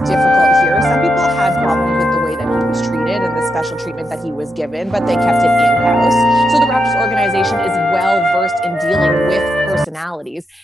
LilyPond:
<<
  \new Staff \with { instrumentName = "Flute" } { \time 3/4 \key bes \major \tempo 4 = 75 g''4 f''4 c''4 | bes'2 r4 | f''4 bes''4 g''4 | f''4. ees''8 d''4 | }
  \new Staff \with { instrumentName = "Grand piano" } { \time 3/4 \key bes \major <d, c' d' a' d''>4 <d, c' d' a' d''>4 <ees, bes d' g' bes'>4 | <bes,, c' d' f' bes'>2. | <bes,, c' d' f' a'>4 <bes,, c' d' f' a'>2 | <g, d' g' bes'>2 <d, d' f' a' c''>4 | }
>>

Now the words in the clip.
difficult here. Some people had problems with the way that he was treated and the special treatment that he was given, but they kept it in house. So the Raptors organization is well versed in dealing with personalities